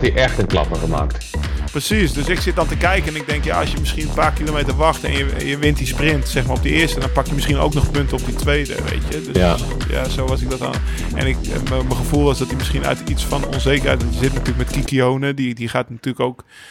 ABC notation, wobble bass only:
X:1
M:4/4
L:1/16
Q:"Swing 16ths" 1/4=129
K:Em
V:1 name="Wobble bass" clef=bass
E,,,4 G,,, E,,,3 D,, z2 D,,3 z2 | E,,,4 z2 E,,, D,,2 D,, z2 E,,3 E,,, | E,,,4 G,,, E,,,3 D,, z2 D,,3 z2 | E,,,4 z2 E,,, E,,3 E,,,2 z2 E,,,2 |
E,,,4 G,,, E,,,3 D,, z2 D,,3 z2 | E,,,4 z2 E,,, E,,,3 z4 E,,, D,, | E,,,4 G,,, E,,,3 D,, z2 D,,3 z2 | E,,,4 z2 E,,, E,,3 E,,,2 z2 E,,,2 |]